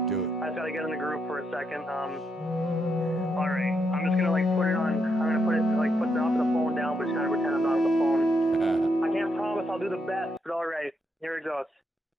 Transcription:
0.00 10.37 B2 medium
0.00 10.37 F#3 soft
0.00 1.06 B3 medium
2.37 3.19 E3 medium
3.18 3.26 F#3 medium
3.24 3.34 E3 medium
3.33 3.98 F#3 medium
3.99 4.77 F#3 medium
4.75 6.04 A3 medium
6.03 6.79 B3 medium
6.98 7.06 F#4 medium
7.04 9.52 E4 medium

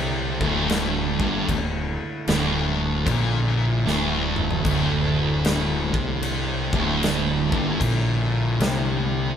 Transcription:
0.00 0.37 C2 loud
0.00 0.40 C3 loud
0.00 9.37 D3 medium
0.00 9.37 A3 medium
0.00 9.37 E4 medium
0.41 1.16 D1 medium
0.41 1.18 D2 loud
0.41 kick loud
0.70 snare loud
0.70 crash medium
1.20 1.47 G1 loud
1.20 1.49 G2 loud
1.20 kick loud
1.49 1.95 D1 medium
1.49 1.90 D2 medium
1.49 kick medium
1.49 crash medium
2.27 3.02 D1 loud
2.27 3.06 D2 loud
2.27 snare loud
2.27 crash medium
3.06 3.81 A#1 loud
3.06 3.85 A#2 loud
3.06 kick loud
3.06 crash medium
3.85 4.60 D1 medium
3.85 4.64 D2 loud
3.85 snare medium
4.36 mid tom medium
4.51 floor tom loud
4.65 5.90 D1 loud
4.65 5.92 D2 loud
4.65 kick loud
4.65 crash medium
5.45 snare loud
5.45 crash medium
5.93 6.69 C2 loud
5.93 6.71 C3 loud
5.93 kick loud
6.23 crash medium
6.73 7.48 D1 loud
6.73 7.51 D2 loud
6.73 kick loud
7.03 snare loud
7.03 crash medium
7.52 7.79 G1 loud
7.52 7.80 G2 loud
7.52 kick loud
7.81 8.56 A#1 medium
7.81 8.59 A#2 loud
7.81 kick loud
7.81 crash medium
8.60 9.37 C2 loud
8.60 9.37 C3 loud
8.60 snare loud
8.60 crash medium

